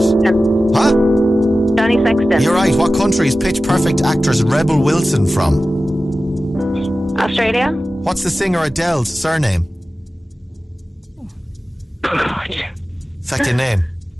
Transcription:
tine electric piano
Already playing: A3 E4 F4 G4 C5 D5
0.84 A3 C4 E4 G4
0.88 B4
1.90 A3 C4 E4 G4
1.95 D5
2.62 A3 C4 E4 G4
2.66 B4
3.69 D3 G3 C4 E4 F4
3.73 A4
4.76 D3 G3 C4 E4 F4
4.80 F#4
4.87 G4
5.48 D3 G3 C4 E4 F4
5.52 A4
6.55 G3 C4 D4 E4
6.59 B4
7.62 G3 C4 D4 E4
7.66 B4
8.33 G3 C4 D4 E4
8.38 D5
9.05 G3 C4 E4 F4
9.10 A4
10.48 G3 C4 E4 F4
10.52 G#4
10.59 A4
11.19 G3 C4 E4 F4
11.24 A4

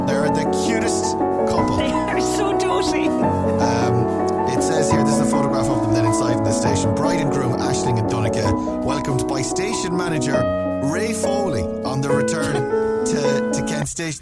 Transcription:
upright piano
Already playing: F#1 F#2 A5
0.08 A3 C#5
0.26 C#4 A5
0.45 F#4
0.66 E4
0.85 F#4
1.03 A5
1.20 C#4 F#4
1.39 A3 C#5
1.57 B1 B2 B5
1.77 B3 D#5
1.93 D#4 B5
2.13 F#4
2.34 E4
2.52 F#4
2.70 B5
2.87 D#4 F#4
3.06 B3 D#5
3.22 F#1 F#2 A5
3.44 A3 C#5
3.61 C#4 A5
3.81 F#4
3.99 E4
4.19 F#4
4.38 A5
4.57 C#4 F#4
4.76 A3 C#5
4.90 A1 A2 B5
5.12 B3 C#5
5.33 C#4 B5
5.49 E4
5.69 D#4
5.89 E4
6.06 B5
6.28 C#4 E4
6.46 B3 C#5
6.65 F#1 F#2 A5
6.83 A3 C#5
7.03 C#4 A5
7.26 F#4
7.44 E4
7.64 F#4
7.85 A5
8.04 C#4 F#4
8.25 A3 C#5
8.44 B1 B2 B5
8.66 B3 D#5
8.88 D#4 B5
9.10 F#4
9.28 E4
9.51 F#4
9.72 B5
9.92 D#4 F#4
10.15 B3 D#5
10.33 F#2 D#5
10.65 C#4
10.93 A3
11.23 B3 C#5
11.55 A3
11.84 C#4
12.09 A2 B4
12.40 C#4
12.52 G#4
12.70 A3 A4
12.98 B3
13.24 A3 B4
13.51 C#4

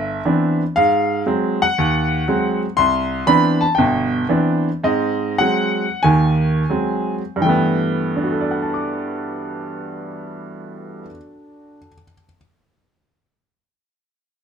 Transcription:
grand piano
Already playing: G1 E5
0.25 E3 B3 C4 D4
0.76 G#2 F5
1.26 F#3 G#3 C4
1.62 F#5
1.78 D#2
2.28 F#3 G#3 C4
2.77 C2 C6
3.27 E3 B3 C4 D4 B5
3.61 A5
3.75 G1 B2 G5
4.29 E3 B3 C4 D4
4.83 G#2 C4 D#5
5.38 F#3 G#3 C4 F#5
6.03 D#2 D#3 G#5
6.70 F#3 G#3 C4
7.36 G2
7.40 E3 G5
7.44 A3
7.49 B3
8.16 D4
8.24 F#4
8.32 A4
8.41 D5
8.51 F#5
8.62 A5
8.74 D6

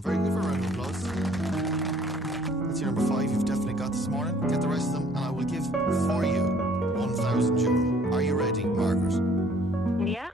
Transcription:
hollow-body jazz guitar
0.05 F#2 F#3 A#3 E4 G#4
0.42 F#2
0.79 F#2
1.02 A#3
1.14 F#2
1.40 E4
1.52 D#3 D#4
1.88 D#3
2.24 D#3
2.48 C#4
2.61 E3
2.83 G3
2.96 G#2 G#3 B3 C#4 F#4
3.33 G#2
3.69 G#2
3.92 B3
4.05 G#2
4.29 C#4
4.41 C#3 F3 B3 D4 G#4
4.77 C#3
5.14 C#3
5.38 B3
5.50 C#3
5.73 D4 C#5
5.86 F#2 A#3 E4 F#4
6.10 D#5
6.22 A#3 C#5
6.59 F#2 C#5
6.82 A#4
6.95 G#2 A#4
7.18 A#2 C#5
7.32 B2 B3 D#4 A4
7.56 D#4
7.67 B3 B4
7.92 F#4
8.04 F#2 A4
8.27 D#4
8.40 A2 B4
8.63 G#2 A#4
8.77 F#2 A#3 E4
9.02 E4
9.13 A#3
9.37 F#4
9.50 F#2
9.74 C#5
9.86 A#3

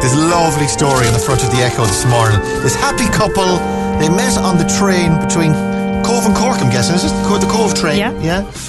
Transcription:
pipe organ
0.28 D2 D3 A#4 G5
0.78 C2 C3 F5
1.04 A4
1.29 A#1 A#2 G4 G5
1.55 F4
1.81 D2 D3 F#4 A5
2.07 G4
2.34 C2 C3 A4
2.62 A#4
2.90 A#1 A#2 C5
3.18 A4
3.46 G1 G2 G3 A#3 A#4 G5

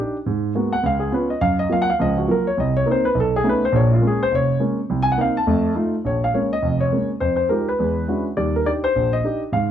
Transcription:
grand piano
Already playing: D4 D#4
0.00 G4
0.26 G#2
0.55 G#3 A#3 B3 F#4
0.73 F#5
0.83 C#2 F5
1.00 G#4
1.12 B3 C#4 F4 B4
1.30 D#5
1.41 F#2 F5
1.59 D#5
1.70 F#3 A#3 F4 F5
1.82 F#5
1.90 F5
1.99 C#2 F3 D#5
2.18 F#4
2.28 F#3 A#3 F4 A#4
2.47 C#5
2.57 C2 D#5
2.77 C#5
2.86 A#3 C4 D#4
2.91 C5
3.05 B4
3.15 B1
3.20 A4
3.36 G#4
3.44 A3 B3 C#4 D#4
3.49 B4
3.65 C5
3.72 A#1 A#2 C#5
3.94 F4
4.01 G#3 A#3 C#4
4.07 G#4
4.23 C5
4.31 F1 C#5
4.60 G#3 A#3 C#4
4.90 C2
5.03 G#5
5.12 F#5
5.18 A#3 C4 D#4 F5
5.37 A5
5.47 F2 A3
5.75 A3 D#4 F4
6.05 A#1 C#5
6.24 F5
6.34 G#3 A#3 C#4 C#5
6.53 D#5
6.62 F1 F2
6.80 C#5
6.92 G#3 A#3 C#4
7.20 F2 C5
7.36 C5
7.49 G#3 D#4 F4 G4 A#4
7.69 B4
7.79 E2 G#3
8.08 G#3 C#4 D4 E4 F#4
8.37 D#2 G3 D5
8.56 A#4
8.65 D4 D#4 G4 D5
8.84 C5
8.96 A#1
9.13 D#5
9.24 D4 D#4 G4
9.52 G#2 F5

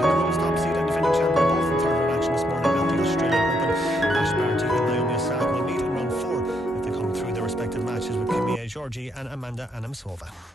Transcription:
grand piano
0.03 E2 C#5 C#6
0.23 E3
0.38 G#4
0.55 E4
0.71 G#4
0.89 E4
1.03 G#4 B4 B5
1.23 E4
1.36 E2 C#5 C#6
1.54 E3
1.71 G#4
1.84 E4
2.00 G#4
2.17 E4
2.32 G#4
2.49 E4
2.64 F#2 C#5 C#6
2.82 E3
2.98 F#4
3.17 E4
3.32 A#4 A#5 A#6
3.50 E4
3.69 A#4
3.85 E4
4.02 G#2 G#6
4.10 F#6
4.15 G#5 G#6
4.19 D#3
4.37 F#4
4.54 D#4
4.70 F#4 B4 B5
4.88 B3
5.07 F#4
5.25 D#4
5.40 F#2 C#5 C#6
5.59 F#3
5.77 F#4
5.94 A#3
6.11 A#4
6.31 F#4
6.49 A#4
6.66 F#4
6.86 C#3
7.03 F#3
7.21 F#4
7.40 A#3
7.58 A#4
7.77 F#4
7.96 A#4
8.14 F#4
8.29 B1 B4 B5
8.49 F#3

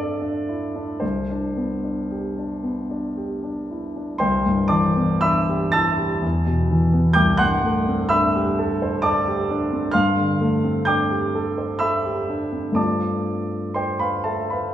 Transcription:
grand piano
Already playing: G2 C4 D4 A4 D5 E5 F5
0.21 D4
0.49 E4
0.76 D4
1.00 C2 C5
1.31 D4
1.57 B3
1.84 D4
2.11 G4
2.38 D4
2.63 B3
2.90 D4
3.17 G4
3.43 D4
3.71 E4
3.96 D4
4.18 C2 C5 G5 C6
4.46 G2
4.68 E3 D5 A5 D6
4.96 B3
5.21 D4 E5 B5 E6
5.49 G4
5.72 E4 A5 E6 A6
5.98 G4
6.22 E2
6.46 B2
6.71 E3
6.93 B3
7.13 C2 G5 D6 G6
7.37 G2 F#5 C6 F#6
7.63 A3
7.88 C4
8.09 D4 E5 B5 E6
8.35 G4
8.59 A4
8.82 C5
9.02 A4 D5 A5 D6
9.27 G4
9.51 D4
9.72 C4
9.91 G2 F5 C6 F6
10.17 D3
10.41 A3
10.64 C4
10.85 D4 G5 D6 G6
11.11 G4
11.35 A4
11.58 C5
11.79 A4 E5 B5 E6
12.06 G4
12.29 D4
12.52 C4
12.72 G2 A3 C4 D4 D6
12.76 F4 D5 A5
13.74 C5 G5 C6
13.99 B4 F5 B5
14.24 A4 E5 A5
14.50 B4 F5 B5

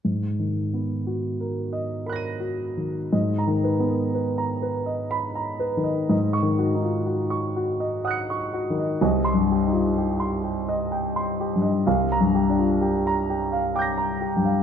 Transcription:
grand piano
0.05 G#2
0.39 D#3
0.74 B3
1.07 F#4
1.41 A#4
1.73 D#5
2.06 A#4 B5 F#6
2.13 A#6 D#7
2.40 F#4
2.77 D#3
3.12 G#2 D#5
3.38 A#5
3.47 D#3
3.64 B4
3.80 B3
3.88 A#4
4.14 B4
4.38 A#5
4.62 B4
4.86 D#5
5.11 B5
5.35 A#5
5.60 B4
5.77 D#3
5.84 D#5
6.09 G#2 D#5
6.33 C#6
6.43 D#3
6.59 F#4
6.75 D#4
6.83 F4
7.06 F#4
7.30 C#6
7.56 F#4
7.80 D#5
8.05 F#5 D#6 F#6
8.11 C#7
8.30 C#6
8.54 F#4
8.70 D#3
8.79 D#5
9.01 C2 D#5
9.25 C6
9.34 G2
9.51 G4
9.67 D#4
9.72 F4
9.98 G4
10.20 C6
10.44 G4
10.69 D#5
10.92 G5
11.16 C6
11.40 G4
11.56 G2
11.62 D#5
11.86 C2 F5
12.12 A#5
12.21 G2
12.34 G4
12.50 D4
12.59 F4
12.81 G4
13.07 A#5
13.30 G4
13.52 F5
13.75 G5 D6 G6
13.82 A#6
13.98 A#5
14.21 G4
14.37 G2
14.45 F5

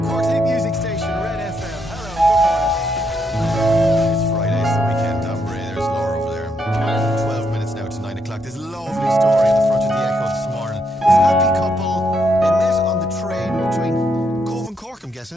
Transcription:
harp
Already playing: E2 A2 E3 B3 E4 G#4
0.00 C#4 A4
0.09 C#5 E5
1.01 D5 F#5
2.16 E5 G#5
2.43 D5 F#5
3.33 A2
3.39 E3
3.44 C#4
3.49 A4
3.54 C#5 E5
4.44 A2
4.50 B3
4.54 C#4
4.60 G#4
4.64 C#5 F5
5.76 G#4 C#5
6.59 D5 F#5
6.66 A2
6.71 B3
6.76 C#4
6.81 G#4
6.86 C#5 F5
8.86 C#3
8.91 G#3
8.96 C#4
9.01 G#4
9.06 C#5 E5
9.90 D#5 F#5
11.01 E5 G#5
11.08 F#2
11.12 A3
11.18 C#4
11.22 F#4
11.28 C#5 F#5
12.13 C#5 E5
12.42 B4 D#5
13.30 A4 C#5
13.38 B2
13.44 G#3
13.48 B3
13.53 E4
13.58 G#4 B4

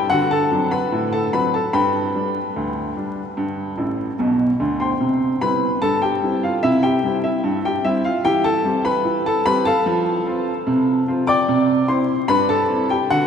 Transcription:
upright piano
Already playing: G4 G5
0.10 D3 F#4 F#5
0.31 A4 A5
0.51 F#3 C4 D4
0.71 B4 B5
0.92 A2
1.13 A4 A5
1.33 F#3 C4 D4 B4 B5
1.54 A4 A5
1.73 G2 B4 G5 B5
2.15 G3 D4
2.56 D2
2.97 G3 D4
3.37 G2
3.77 A1 A2
4.19 B1 B2
4.60 D2 D3
4.80 C5 G5 C6
5.00 C3
5.41 G3 C4 E4 B4 B5
5.82 G2 A4 A5
6.02 G4 G5
6.23 G3 C4 E4
6.43 F4 F5
6.63 C3 E4 E5
6.83 G4 G5
7.04 G3 C4 E4
7.24 E4 E5
7.44 G2
7.65 G4 G5
7.84 G3 C4 E4 E5
8.05 F4 F5
8.25 E3 G4 G5
8.44 A4 A5
8.64 G3 C4 G4
8.85 B4 B5
9.05 E3
9.26 A4 A5
9.46 G3 C4 G4 B4 B5
9.65 A4 F5 A5
9.86 F3
10.27 C4 F4
10.67 C3
11.08 C4 F4
11.27 D5 G5 D6
11.48 C3
11.88 C4 E4 C5 C6
12.28 G2 B4 B5
12.49 A4 A5
12.70 C4 E4
12.90 G4 G5
13.10 D3 F#4 F#5

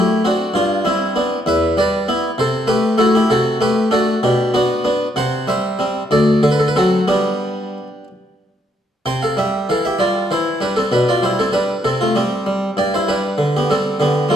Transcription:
harpsichord
Already playing: A3 E4 G4
0.25 C4 D4 F#4
0.54 G2 D4 F4
0.85 G3 C4 E4
1.16 B3 D4
1.46 E2 B4 E5
1.77 G3 B4 D5
2.08 B3 E4
2.38 C3 A4 C5
2.67 A3 G4 B4
2.98 A3 E4 F#4 A4
3.15 E4 G4
3.30 C3 F#4 A4
3.61 A3 G4 B4
3.91 A3 D4 F#4 A4
4.23 B2 D4 G4
4.54 B3 D4 F#4
4.84 B3 D4
5.16 C3 C5 F#5
5.47 G3 C5 E5
5.79 G3 C4
6.11 D2 A4 D5
6.43 D3 A4
6.51 B4
6.59 A4
6.68 B4
6.76 F#3 C4 F#4 A4
7.08 G3 B3 D4 G4
9.06 C3 C5 G5
9.22 A4 F5
9.37 G3 G4 E5
9.69 E3 A4 F5
9.85 G4 E5
9.99 G3 F4 D5
10.31 E3 E4 C5
10.61 G3 D4 B4
10.76 C4 A4
10.92 B2 D4 B4
11.09 F4 D5
11.23 G3 E4 C5
11.39 C4 A4
11.52 G3 D4 B4
11.84 C3 C4 A4
12.01 A3 F4
12.15 G3 C4 G4
12.46 G3
12.77 G2 G4 D5
12.94 E4 C5
13.08 G3 D4 B4
13.38 D3
13.57 B3 G4
13.70 G3 C4 A4
14.00 D3 B3 G4
14.29 G3 A3 F4

